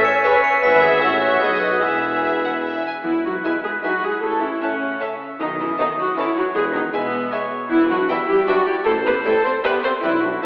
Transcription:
Already playing: bassoon C#4, viola section E5, oboe E5, flute G#5
0.04 clarinet C#5, french horn section C#5, glockenspiel C#7
0.24 violin section G#4 C#5 E5, clarinet B4, french horn section B4, viola section C#5, glockenspiel B6
0.43 clarinet C#5, glockenspiel C#7
0.47 french horn section C#5
0.62 double bass section G#1, tuba G#1, cello section G#2, bassoon B3, violin section G#4 B4 E5, clarinet B4, french horn section B4, viola section E5, oboe E5, glockenspiel B6
0.82 clarinet G#4, french horn section G#4, glockenspiel G#6
1.00 tuba A1, double bass section A1, cello section A2, bassoon C#4, clarinet E4, french horn section E4, violin section F#4 C#5 F#5, oboe C#5, flute F#5, glockenspiel E6
1.21 clarinet F#4, french horn section F#4, violin section E5, glockenspiel F#6
1.40 double bass section B1, tuba B1, cello section B2, bassoon B3, violin section F#4 B4 D#5, french horn section G#4, clarinet G#4, viola section D#5, oboe D#5, glockenspiel G#6
1.60 french horn section F#4, clarinet F#4, glockenspiel F#6
1.80 double bass section E1, tuba E1, cello section E2, clarinet E4, french horn section E4, violin section G#4 B4 E5, viola section E5, oboe E5, flute G#5, glockenspiel E6
2.24 violin section E5
2.44 violin section F#5
2.65 violin section E5
2.86 violin section G#5
3.04 tuba E1, double bass section E2, cello section E3, clarinet B3, french horn section E4, viola section E4, oboe B4
3.24 cello section F#3, clarinet D#4, french horn section F#4, viola section F#4
3.43 cello section E3, bassoon G#3, clarinet B3, viola section E4, french horn section E4, violin section B4 E5 G#5, flute E5
3.62 cello section G#3, clarinet E4, viola section G#4, french horn section G#4
3.82 cello section F#3, bassoon G#3, clarinet D#4, viola section F#4, french horn section F#4, violin section B4 E5 G#5, flute E5
4.01 cello section G#3, clarinet E4, french horn section G#4, viola section G#4
4.21 double bass section A1, tuba A1, cello section A3, clarinet E4, viola section A4, french horn section A4, oboe C#5
4.41 cello section E3, clarinet C#4, viola section E4, french horn section E4
4.61 cello section C#3, bassoon A3, clarinet A3, viola section C#4, french horn section C#4, violin section C#5 E5 A5, flute E5, oboe F#5
5.00 bassoon A3, violin section C#5 E5 A5, flute E5, oboe E5
5.39 double bass section B1, tuba B1, cello section D#3, clarinet B3, french horn section D#4, viola section D#4, oboe D#5
5.57 cello section E3, clarinet C#4, french horn section E4, viola section E4
5.78 cello section D#3, bassoon A3, clarinet B3, french horn section D#4, viola section D#4, violin section B4 C#5 A5, flute C#5
5.97 cello section F#3, clarinet D#4, french horn section F#4, viola section F#4
6.14 cello section E3, bassoon A3, clarinet C#4, french horn section E4, viola section E4, violin section B4 C#5 A5, flute C#5
6.18 oboe C#5
6.34 cello section F#3, clarinet D#4, french horn section F#4, viola section F#4
6.53 tuba E1, double bass section E2, cello section G#3, clarinet E4, french horn section G#4, viola section G#4, oboe B4
6.73 cello section D#3, clarinet B3, french horn section D#4, viola section D#4
6.92 cello section B2, clarinet G#3, bassoon G#3, french horn section B3, viola section B3, violin section B4 E5 G#5, flute B4, oboe E5
7.32 bassoon G#3, flute B4, violin section B4 E5 G#5, oboe C#5
7.69 tuba E1, double bass section E2, cello section E3, clarinet B3, viola section E4, french horn section E4, oboe B4
7.87 cello section F#3, clarinet D4, french horn section F#4, viola section F#4
8.07 cello section E3, bassoon G3, clarinet B3, french horn section E4, viola section E4, flute B4, violin section B4 E5 G5, oboe E5
8.27 cello section G3, clarinet E4, viola section G4, french horn section G4
8.46 cello section F#3, bassoon G3, clarinet D4, viola section F#4, french horn section F#4, violin section B4 E5 G5, flute B4, oboe D5
8.65 cello section G3, clarinet E4, viola section G4, french horn section G4
8.85 tuba A1, double bass section A1, cello section A3, clarinet E4, french horn section A4, viola section A4, oboe C5
9.04 cello section B3, clarinet G4, french horn section B4, viola section B4
9.24 bassoon G3, cello section A3, clarinet E4, french horn section A4, viola section A4, flute C5, violin section C5 E5 G5
9.43 cello section C4, clarinet A4, french horn section C5, viola section C5
9.63 bassoon G3, cello section B3, clarinet G4, french horn section B4, viola section B4, violin section C5 E5 G5, flute C5
9.81 cello section C4, clarinet A4, french horn section C5, viola section C5
10.01 tuba B1, double bass section B1, cello section E3, bassoon G3, clarinet C4, viola section E4, french horn section E4, oboe B4, violin section D5 G5, flute D5
10.22 cello section F#3, clarinet D4, viola section F#4, french horn section F#4
10.42 bassoon A3

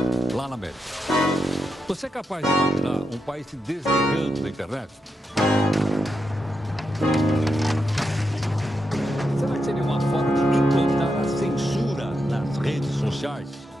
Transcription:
Already playing: tuba B1
1.08 tuba F#1, trombone section F#3, french horn section D#4, trumpet section B4
2.43 tuba F#1, trombone section F#3, french horn section C#4, trumpet section A#4
3.85 tuba C#2, trombone section F#3, french horn section C#4, trumpet section A#4
5.36 tuba G#1, timpani G#2, trombone section D#3, french horn section C4, trumpet section G#4
5.45 timpani G#2
5.54 timpani G#2
5.63 timpani G#2
5.72 timpani G#2
5.81 timpani G#2
5.98 timpani G#2
6.07 timpani G#2
6.15 timpani G#2
6.24 timpani G#2
6.33 timpani G#2
6.42 timpani G#2
6.51 timpani G#2
6.60 timpani G#2
6.69 timpani G#2
6.78 timpani G#2
6.88 timpani G#2
6.97 tuba D#2, timpani G#2, trombone section D#3, trumpet section G#4
7.01 french horn section C4
7.07 timpani G#2
7.17 timpani G#2
7.26 timpani G#2
7.36 timpani G#2
7.46 timpani G#2
7.56 timpani G#2
7.66 timpani G#2
7.76 timpani G#2
7.87 timpani G#2
7.97 timpani G#2
8.07 timpani G#2
8.18 timpani G#2
8.29 timpani G#2
8.40 timpani G#2
8.51 timpani G#2
8.62 timpani G#2
8.73 timpani G#2
8.92 tuba C#2, timpani C#3, trombone section F3, french horn section C#4, trumpet section G#4, tam-tam
9.00 timpani C#3
9.08 timpani C#3
9.15 timpani C#3
9.22 timpani C#3
9.29 timpani C#3
9.37 timpani C#3
9.44 timpani C#3
9.52 timpani C#3
9.59 timpani C#3
9.67 timpani C#3
9.74 timpani C#3
9.82 timpani C#3
9.90 timpani C#3
9.98 timpani C#3
10.05 timpani C#3
10.13 timpani C#3
10.20 timpani C#3
10.28 timpani C#3
10.35 timpani C#3
10.42 timpani C#3
10.50 timpani C#3
10.57 timpani C#3
10.65 timpani C#3
10.73 timpani C#3
10.81 timpani C#3
10.88 timpani C#3
10.96 timpani C#3
11.03 timpani C#3
11.11 timpani C#3
11.18 timpani C#3
11.25 timpani C#3
11.33 timpani C#3
11.40 timpani C#3
11.49 timpani C#3
11.56 timpani C#3
11.64 timpani C#3
11.72 timpani C#3
11.80 timpani C#3
11.88 timpani C#3
11.96 timpani C#3
12.04 timpani C#3
12.12 timpani C#3
12.20 timpani C#3
12.27 timpani C#3
12.35 timpani C#3
12.43 timpani C#3
12.50 timpani C#3
12.58 timpani C#3
12.65 timpani C#3
12.72 timpani C#3
12.79 timpani C#3
12.87 timpani C#3
12.95 timpani C#3
13.03 timpani C#3
13.10 timpani C#3

